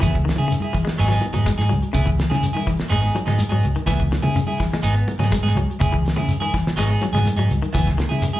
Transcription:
0.00 C#2 E3 B3 E4 G#4, kick, closed hi-hat, high conga, low conga, shekere
0.05 snare
0.15 kick
0.25 D#3, closed hi-hat, shekere
0.29 snare
0.36 C#3 E4 G#4, high conga
0.48 C#3, closed hi-hat, high conga, shekere
0.60 E4 G#4, high conga
0.73 E3, kick, open hi-hat, shekere
0.85 G#3, muted fingered electric bass stroke, snare
0.98 G#1 F#3 B3 D#4 G#4, closed hi-hat, high conga, shekere
1.08 F#3 B3 D#4 G#4, snare
1.21 closed hi-hat, high conga, shekere
1.33 G#2 F#3 B3 D#4 G#4, closed hi-hat, low conga
1.46 G#3, kick, snare, closed hi-hat, high conga, shekere
1.58 G#2 D#4 G#4, muted clean electric guitar stroke, snare, high conga
1.69 C#2 F#3, closed hi-hat, high conga, shekere
1.83 muted fingered electric bass stroke, closed hi-hat
1.93 C#2 C#3 B3 E4 G#4, kick, closed hi-hat, high conga, low conga, shekere
2.06 E3, kick
2.19 snare, closed hi-hat, shekere
2.30 C#3 E4 G#4, snare, closed hi-hat, high conga
2.43 closed hi-hat, high conga, shekere
2.53 D#3 E4 G#4, high conga
2.67 E3, kick, open hi-hat, shekere
2.80 muted fingered electric bass stroke, snare
2.89 G#1 G#3 B3 D#4 G#4, muted clean electric guitar stroke, closed hi-hat, high conga, shekere
3.01 B3 D#4 G#4
3.15 F#3, closed hi-hat, high conga, shekere
3.26 G#2 G#3 B3 D#4 G#4, snare, closed hi-hat, low conga
3.38 closed hi-hat, high conga, shekere
3.49 G#2 F#3 B3 D#4 G#4, high conga
3.63 C#2, closed hi-hat, shekere
3.76 D#3, muted fingered electric bass stroke, closed hi-hat
3.86 C#2 E3 B3 E4 G#4, kick, snare, closed hi-hat, high conga, low conga, shekere
4.00 kick
4.12 D#3, snare, closed hi-hat, shekere
4.22 C#3 E4 G#4, high conga, low conga
4.36 C#3, closed hi-hat, shekere
4.47 E4 G#4, high conga
4.60 E3, kick, snare, open hi-hat, shekere
4.71 G#3, muted fingered electric bass stroke, snare
4.83 G#1 B3 D#4 G#4, muted clean electric guitar stroke, closed hi-hat, high conga, shekere
4.95 B3, muted clean electric guitar stroke
5.08 closed hi-hat, high conga, shekere
5.19 G#2 F#3 B3 D#4 G#4, snare, closed hi-hat, low conga
5.31 G#3, kick, closed hi-hat, high conga, shekere
5.43 G#2 B3 D#4 G#4, snare
5.55 C#2 F#3, closed hi-hat, high conga, shekere
5.66 muted fingered electric bass stroke
5.71 closed hi-hat
5.80 C#2 E4 G#4, muted clean electric guitar stroke, kick, closed hi-hat, high conga, low conga, shekere
5.92 E3, kick
6.05 snare, closed hi-hat, shekere
6.16 C#3 E4 G#4, closed hi-hat, high conga, low conga
6.28 closed hi-hat, high conga, shekere
6.40 D#3 E4 G#4, high conga
6.54 E3, kick, snare, open hi-hat, shekere
6.66 muted fingered electric bass stroke, snare
6.76 G#1 F#3 G#3 B3 D#4 G#4, snare, closed hi-hat, high conga, shekere
6.90 B3 D#4 G#4
7.01 F#3, closed hi-hat, high conga, shekere
7.13 G#2 G#3 B3 D#4 G#4, snare, closed hi-hat, low conga
7.26 closed hi-hat, high conga, shekere
7.36 G#2 F#3 B3 D#4 G#4
7.50 C#2, closed hi-hat, high conga, shekere
7.62 D#3, muted fingered electric bass stroke, closed hi-hat
7.73 C#2 E3 B3 E4 G#4, kick, closed hi-hat, high conga, low conga, shekere
7.87 kick, snare
7.98 D#3, snare, closed hi-hat, shekere
8.09 C#3 E4 G#4, high conga
8.22 muted clean electric guitar stroke, closed hi-hat, high conga, shekere
8.33 E4 G#4, high conga

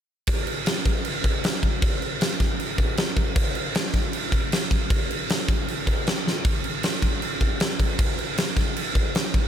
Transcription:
0.27 kick, crash
0.47 crash
0.66 snare, crash
0.86 kick, crash
1.05 crash
1.24 kick, crash
1.44 snare, crash
1.63 kick, crash
1.82 kick, crash
2.02 crash
2.21 snare, crash
2.40 kick, snare, crash
2.60 crash
2.78 kick, crash
2.97 snare, crash
3.17 kick, crash
3.36 kick, crash
3.55 crash
3.75 snare, crash
3.94 kick, snare, crash
4.13 crash
4.32 kick, crash
4.52 snare, crash
4.71 kick, crash
4.90 kick, crash
5.11 crash
5.30 snare, crash
5.48 kick, crash
5.68 crash
5.87 kick, crash
6.07 snare, crash
6.28 snare
6.45 kick, crash
6.64 crash
6.83 snare, crash
7.02 kick, crash
7.22 crash
7.41 kick, crash
7.60 snare, crash
7.80 kick, crash
7.99 kick, crash
8.19 crash
8.38 snare, crash
8.57 kick, snare, crash
8.77 crash
8.95 kick, crash
9.15 snare, crash
9.34 kick, crash

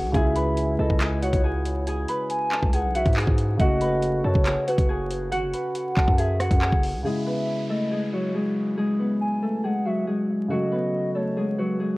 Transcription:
Already playing: A3 F#4 G#4 B4 F#5 G#5
0.04 C#2
0.12 C#2 C#3 G#3 G#4 E5 G#5, kick, closed hi-hat
0.16 E4
0.36 B4 B5, closed hi-hat
0.57 closed hi-hat
0.79 C#2 A4 D#5 A5
0.90 C#2, kick
1.01 G#4 G#5, clap, closed hi-hat
1.22 F#4 C#5 F#5, closed hi-hat
1.33 C#2, kick, closed hi-hat
1.44 G#4 G#5
1.65 closed hi-hat
1.87 G#4 G#5, closed hi-hat
2.08 B4 B5, closed hi-hat
2.30 G#5, closed hi-hat
2.52 A4 A5, clap
2.63 C#2, kick
2.73 G#4 F#5 G#5, closed hi-hat
2.84 B1
2.95 F#4 E5 F#5, closed hi-hat
3.06 G#2, kick, closed hi-hat
3.13 G#5, clap, closed hi-hat
3.17 G#4, closed hi-hat
3.27 G#2, kick
3.38 closed hi-hat
3.57 F#1 C#3 A3 F#4 D#5 F#5, kick, closed hi-hat
3.61 F#4
3.81 B4 B5, closed hi-hat
4.02 closed hi-hat
4.24 F#2 A4 C#5 A5
4.35 F#1, kick
4.46 G#4 G#5, clap, closed hi-hat
4.67 F#4 B4 F#5, closed hi-hat
4.78 F#1, kick, closed hi-hat
4.89 G#4 G#5
5.11 closed hi-hat
5.32 G#1 F#4 F#5, closed hi-hat
5.43 F#1
5.54 B4 B5, closed hi-hat
5.75 F#5, closed hi-hat
5.97 F#1 A4 A5, kick, clap
6.08 F#2, kick
6.18 G#4 E5 G#5, closed hi-hat
6.40 F#4 F#5, cross-stick, closed hi-hat
6.51 F#2, kick, closed hi-hat
6.61 G#4 G#5, clap
6.72 F#1, kick
6.83 open hi-hat
6.94 C#2
7.03 C#3 G#3 G#4 E5, downlifter
7.07 E4
7.27 B3 B4
7.69 A3 A4 D#5
7.91 G#3 G#4
8.13 F#3 F#4 C#5
8.35 G#3 G#4
8.77 G#3 G#4
8.99 B3 B4
9.21 G#5
9.42 A3 A4
9.64 G#3 G#4 F#5
9.85 F#3 F#4 E5
10.07 G#3 G#4
10.48 C#3 F#3 A3 F#4 D#5
10.52 F#4
10.72 B3 B4
11.15 A3 A4 C#5
11.37 G#3 G#4
11.58 F#3 F#4 B4
11.80 G#3 G#4

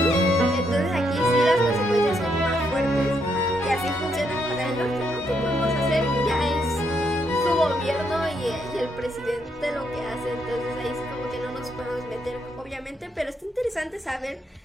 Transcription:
Already playing: E5 E6
0.12 F#2 C#5 C#6
0.39 B3
0.66 F#2 A#3
0.93 C#4
1.18 B2 B4 B5
1.57 A#2 A#4 A#5
1.70 G#2 G#4 G#5
2.09 F#2 F#4 F#5
2.21 E2 E4 E5
2.60 D#2 D#4 D#5
2.72 C#2 C#4 C#5
3.23 F#2 F#4 A#4 A#5
3.35 E4
3.49 F#4
3.61 E4 G#4 G#5
3.73 F#4 F#5
3.87 E4
3.99 F#4
4.12 E4 E5
4.24 B2 D#4 F#4 D#5
4.37 D#4
4.50 F#4
4.63 C#4 D#4 C#5
4.75 B3 F#4 B4
4.88 D#4
5.00 D#4 F#4 D#5
5.13 D#4
5.25 C#2 C#4 E4 E5
5.38 A#3
5.51 C#4
5.63 A#3
5.76 C#4
5.88 A#3
6.01 C#4 B4 B5
6.13 A#3
6.25 D#2 D#4 A#4 A#5
6.38 B3
6.50 D#4
6.63 B3
6.75 E2 B3 G#4 G#5
6.89 C#4
7.03 B3
7.15 C#4
7.28 F#2 F#4 B4 B5
7.41 D#4
7.54 F#4
7.67 D#4 A#4 A#5
7.80 F#4 G#4 G#5
7.94 E4
8.07 F#4
8.21 E4 F#4 F#5
8.35 B2 D#4 F#4 D#5
8.48 D#4
8.62 F#4
8.75 D#4
8.90 A#4
9.18 B4
9.46 B2 B3 D#4 B4

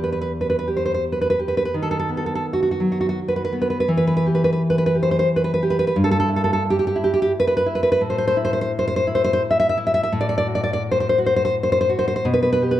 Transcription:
Already playing: E2 G4
0.04 B4
0.12 B4
0.21 B4
0.41 B4
0.50 B4
0.59 B4
0.68 G4
0.77 C5
0.85 C5
0.94 C5
1.12 B4
1.21 B4
1.30 B4
1.39 G4
1.48 B4
1.57 B4
1.65 B4
1.74 D#3
1.82 A4
1.91 A4
1.99 A4
2.09 B3
2.17 A4
2.26 A4
2.35 A4
2.53 F#4
2.63 F#4
2.71 F#4
2.80 F#3
2.92 F#4
3.01 F#4
3.09 F#4
3.28 B4
3.36 B4
3.45 B4
3.53 B3
3.62 B4
3.70 B4
3.80 B4
3.88 E3
3.97 B4
4.07 B4
4.17 B4
4.26 G4
4.35 B4
4.44 B4
4.53 B4
4.70 B4
4.78 B4
4.86 B4
4.95 G4
5.03 C5
5.11 C5
5.19 C5
5.36 B4
5.44 B4
5.54 B4
5.63 G4
5.70 B4
5.79 B4
5.87 B4
5.96 G2
6.04 A4
6.11 A4
6.20 A4
6.28 E4
6.36 A4
6.44 A4
6.53 A4
6.70 G4
6.79 G4
6.87 G4
6.96 E4
7.04 G4
7.14 G4
7.22 G4
7.40 B4
7.47 B4
7.57 B4
7.66 E4
7.75 B4
7.83 B4
7.92 B4
8.01 A2
8.10 C5
8.18 C5
8.27 C5
8.37 E4
8.45 C5
8.53 C5
8.61 C5
8.79 C5
8.88 C5
8.96 C5
9.07 E4
9.15 C5
9.24 C5
9.33 C5
9.51 E5
9.60 E5
9.69 E5
9.77 E4
9.87 E5
9.94 E5
10.03 E5
10.12 A2
10.21 D5
10.29 D5
10.38 D5
10.47 F#4
10.55 D5
10.63 D5
10.73 D5
10.91 C5
11.00 C5
11.09 C5
11.18 F#4
11.26 C5
11.36 C5
11.45 C5
11.63 C5
11.72 C5
11.81 C5
11.89 F#4
11.99 C5
12.08 C5
12.16 C5
12.25 B2
12.34 B4
12.42 B4
12.53 B4
12.62 G4
12.71 B4

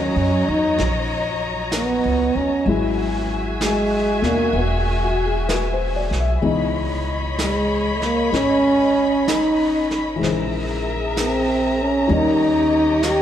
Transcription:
Already playing: D#2 F#3 C#4 D#4 A#4 C#5 D#5 A#5
0.16 F#2
0.48 E2 D#4
0.78 A#1, brush sweep, snare
1.72 brush sweep, snare, hi-hat pedal
1.76 B3
2.05 C#2
2.35 D#2 C#4
2.65 G#1 F#3 G#3 F#4 G#4 E5 G#5, brush sweep
2.69 E4
3.61 G#3, brush sweep, snare, hi-hat pedal
4.22 D#2 B2 A#3, snare
4.26 D4
4.53 E1 B3, brush sweep
5.04 F#4
5.25 G#4
5.49 B4, brush sweep, snare, hi-hat pedal
5.73 C5
5.96 D5
6.11 B1, snare
6.20 E5
6.41 C#2 B2 E3 G#3 D#4 C#5 D#5 B5, brush sweep
7.39 G#3, brush sweep, snare, hi-hat pedal
7.96 A3
8.02 A#3, snare
8.32 G#1 G#3 C#4, brush sweep, snare
9.28 D#4, brush sweep, snare, hi-hat pedal
9.91 snare
10.16 E3 G#3
10.21 A#1 G#4 A#4 C5 E5 A#5, brush sweep, snare
10.27 C#3
11.17 C4, brush sweep, snare, hi-hat pedal
11.82 C#4
12.08 D#2 D#3 G3 A#3 G4 C#5 D#5, brush sweep
12.12 C#4 D#4
13.03 brush sweep, snare, hi-hat pedal
13.09 G4

